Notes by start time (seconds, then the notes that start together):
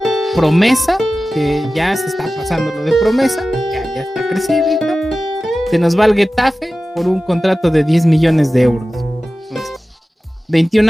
Already playing: F3 G4
0.05 A4
0.37 A4
0.68 F4 C5
0.99 A4
1.31 G4
1.64 C3
1.94 F#4
2.26 G4
2.58 G3 C5
2.91 A#4
3.21 F#4
3.53 C3 G4
3.84 G4
4.16 F#4
4.49 G3 E4
4.81 D#4
5.11 G4
5.43 G2 B4
6.38 G3
6.71 F4
7.01 F4
7.32 G2 F4
7.66 F4
8.28 G2
8.61 A2
8.93 B2
9.23 C3 G4
9.56 C5